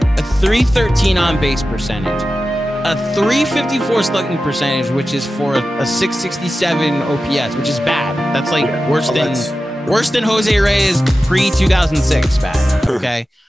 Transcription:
Already playing: D3 F3 A#3 D5
0.01 A#3 D4 F4 A#4, kick
0.17 closed hi-hat
0.31 G1
0.46 A#3 D4 F4 G4, finger snap, closed hi-hat
0.60 A#1, kick, high tom
0.75 A#3 D4 F4 A#4, closed hi-hat, mid tom
0.89 G#1, mid tom
1.04 closed hi-hat, floor tom
1.18 C3 F3 G#3 C4 D#4 F4 G#4 C5, impact
2.05 C4 D#4 F4 G#4 C5 D#5
3.22 C4 D#4 F4 G#4 C5
3.51 C4 D#4 F4 G#4 A#4 F5
3.80 C4 D#4 F4 G#4 C5
3.96 C4 D#4 F4 G#4 A#4 D#5
4.39 C5
5.55 D3 A#3 D4 F4 A#4 D5
6.71 A#3 D4 F4 A#4 D5
7.88 A#3 D4 F4 A#4 D5
8.17 A#3 D4 F4 A#4 D5 F5
8.46 A#3 D4 F4 A#4 D5
8.62 D3 A#3 F4 A#4 D#5 F5
9.05 D5
10.50 C2 C3 D#3 G3 C4 D4 D#4 G4 C5, kick, shaker
10.66 closed hi-hat, shaker
10.79 open hi-hat, shaker
10.95 C3, closed hi-hat, shaker
11.08 kick, snare, clap, shaker
11.24 closed hi-hat, shaker
11.37 C4 D#4 G4 C5 D#5, open hi-hat, shaker
11.53 C2, closed hi-hat, shaker
11.66 kick, shaker
11.82 closed hi-hat, shaker
11.96 C2, clap, open hi-hat, shaker
12.11 closed hi-hat, shaker
12.24 kick, snare, clap, shaker
12.40 closed hi-hat, shaker
12.54 C2 C4 D4 D#4 G4 C5, open hi-hat, shaker
12.69 closed hi-hat, shaker
12.83 C2 C4 D4 D#4 G4 C5 F5, kick, shaker

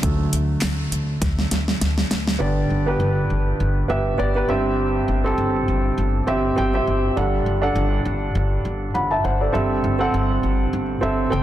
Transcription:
0.02 D2 D3 F#3 A3, kick, closed hi-hat
0.33 D2, closed hi-hat
0.61 D2, snare, clap, closed hi-hat
0.92 D2, closed hi-hat
1.22 D2, kick, snare, closed hi-hat
1.39 snare
1.51 D2, snare, closed hi-hat
1.68 snare
1.81 D2, snare, closed hi-hat
1.98 snare
2.11 D2, snare, closed hi-hat
2.27 snare
2.39 G1 G2 D3 B3 G4 D5
2.70 G1
2.86 B3 G4 B4
3.00 G1
3.30 G1
3.60 G1
3.88 G1 B3 G4 E5
4.18 G1 B3 G4 D5
4.35 B3 G4 B4
4.48 G1 G2 G3 C4 G4 E5
5.08 G1
5.24 C4 G4 A4
5.38 G1
5.68 G1
5.98 G1
6.27 G1 C4 G4 E5
6.56 G1 C4 G4 G5
6.74 C4 G4 E5
6.87 G1
7.17 G1 G2 G3 D4 A4 F#5
7.46 G1
7.62 D4 A4 F#5
7.75 G1
8.05 G1
8.35 G1
8.65 G1
8.94 G1 F#5 B5
9.11 E5 A5
9.24 G1 C5 F#5
9.41 A4 D5
9.52 G1 G2 G3 C4 A4 E5
9.84 G1
9.99 C4 A4 F#5
10.14 G1
10.43 G1
10.73 G1
11.01 G1 C4 A4 E5
11.30 G1 C4 A4 G5, high tom

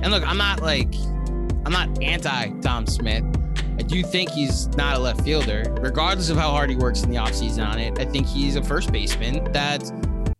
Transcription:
Already playing: C2 C3 E3 G3 A3 C4 E4 A4 E5
0.11 closed hi-hat
0.23 cross-stick
0.34 closed hi-hat
0.58 cross-stick, closed hi-hat
0.80 G1 D3 F3 B3 F4 G4 F5, kick, closed hi-hat
1.03 closed hi-hat
1.26 closed hi-hat
1.50 G1, kick, closed hi-hat
1.73 clap, closed hi-hat
1.96 C5, closed hi-hat
2.08 cross-stick
2.19 closed hi-hat
2.42 closed hi-hat
2.65 G1 E3, kick, closed hi-hat
2.88 G1, kick, closed hi-hat
3.00 cross-stick
3.11 G1, closed hi-hat
3.34 G1, kick, closed hi-hat
3.57 clap, closed hi-hat
3.80 closed hi-hat
3.92 cross-stick, closed hi-hat
4.04 D5, closed hi-hat
4.26 E5, cross-stick, closed hi-hat
4.49 A1 C3 G3 A3 C4 E4 B4 G5, kick, closed hi-hat
4.72 B4, closed hi-hat
4.95 G5, closed hi-hat
5.19 A1 G4, kick, closed hi-hat
5.42 clap, closed hi-hat
5.65 D5, closed hi-hat
5.77 cross-stick
5.88 closed hi-hat
6.11 B4, closed hi-hat
6.34 A1 C4 D4, kick, closed hi-hat
6.57 B4, closed hi-hat
6.69 cross-stick
6.80 A1 G5, closed hi-hat
7.03 A1 G4, kick, closed hi-hat
7.27 clap, closed hi-hat
7.49 closed hi-hat
7.61 cross-stick
7.73 closed hi-hat
7.96 B4, cross-stick, closed hi-hat
8.19 F1 F3 E4 A4, kick, closed hi-hat
8.42 A4, closed hi-hat
8.65 G5, closed hi-hat
8.88 F1 G4, kick, closed hi-hat
9.11 clap, closed hi-hat
9.34 C5, closed hi-hat
9.46 cross-stick
9.57 closed hi-hat
9.80 A4, closed hi-hat
10.03 F1 E4, kick, closed hi-hat
10.26 F1 A4, kick, closed hi-hat

